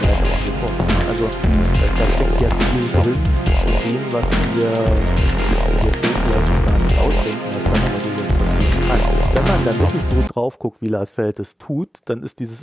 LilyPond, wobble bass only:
\new Staff \with { instrumentName = "Wobble bass" } { \clef bass \time 4/4 \key aes \major \tempo 4 = 140 f,,8. r2. r16 | r8. ees,,4 r4 f,16 r4 | f,,8. r2. r16 | r8. ees,,4 r2 r16 |
f,,8. r2. r16 | r8. ees,,4 r4 f,16 r4 | }